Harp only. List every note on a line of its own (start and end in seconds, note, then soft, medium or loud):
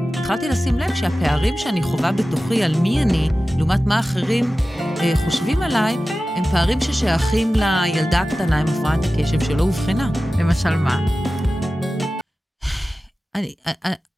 4.59 5.16 D4 medium
4.79 6.26 F5 loud
4.96 6.43 A4 loud
5.16 5.33 D4 medium
5.33 5.52 D4 medium
5.53 5.70 D4 medium
5.70 6.06 D4 medium
5.90 7.37 D5 medium
6.07 6.63 D4 medium
6.27 7.75 F5 loud
6.44 7.92 A4 medium
6.63 6.80 D4 medium
6.81 7.00 D4 loud
7.01 7.18 D4 medium
7.18 7.55 D4 medium
7.38 8.85 D5 medium
7.55 8.11 D4 medium
7.75 9.22 F5 loud
7.92 9.40 A4 loud
8.12 8.29 D4 medium
8.30 8.48 D4 loud
8.49 8.66 D4 medium
8.66 9.03 D4 medium
8.86 10.33 D5 medium
9.03 9.59 D4 medium
9.23 10.76 F5 loud
9.40 10.88 A4 loud
9.59 9.77 D4 medium
9.77 9.96 D4 loud
9.96 10.13 D4 medium
10.13 10.57 D4 medium
10.33 10.57 D5 medium
10.51 11.07 C#4 medium
10.70 12.19 F#5 loud
10.88 12.21 A4 loud
11.07 11.24 C#4 medium
11.25 11.44 C#4 loud
11.44 11.62 C#4 medium
11.62 11.99 C#4 medium
11.82 12.21 C#5 medium
11.99 12.21 C#4 medium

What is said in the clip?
התחלתי לשים לב שהפערים שאני חווה בתוכי על מי אני, לעומת מה אחרים אה, חושבים עליי, הם פערים ששייכים לילדה הקטנה עם הפרעת הקשב שלא אובחנה. למשל מה? אני, אה, אה,